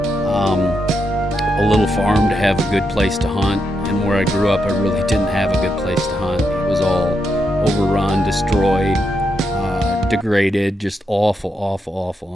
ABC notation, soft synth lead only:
X:1
M:4/4
L:1/16
Q:1/4=71
K:Bbmix
V:1 name="Soft synth lead"
d2 e2 f2 a2 g4 f3 z | z4 e2 d2 e3 c3 d2- | d2 e2 f2 a2 g4 f4 |]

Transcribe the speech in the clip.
um, a little farm to have a good place to hunt. And where I grew up, I really didn't have a good place to hunt. It was all overrun, destroyed, uh, degraded, just awful, awful, awful.